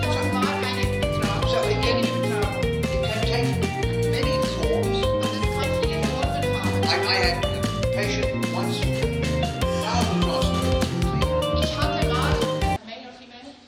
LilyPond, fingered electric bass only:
\new Staff \with { instrumentName = "Fingered electric bass" } { \clef bass \time 4/4 \key c \minor \tempo 4 = 150 g,,8 g,16 g,8 r8. g,,8 f,,8 a,,8 bes,,16 bes,16 | bes,,8 aes,,16 bes,4~ bes,16 aes,,16 r16 ees,4. | c,8 c16 f,8 r16 bes,,4 d,8 bes,,8 aes,,16 aes,16 | aes,,8 g,,16 aes,8. f,,4 d,4 g,,8~ |
g,,8 g,16 g,8 r8. g,,8 f,,8 a,,8 bes,,16 bes,16 | bes,,8 aes,,16 bes,4~ bes,16 c,16 r16 ees,4. | f,8 r16 f,8 f8 r16 f,8 f,8. f8 d,16 | ees,8 r16 ees,8 bes,,8 r16 ees,4 ees8 f,8 | }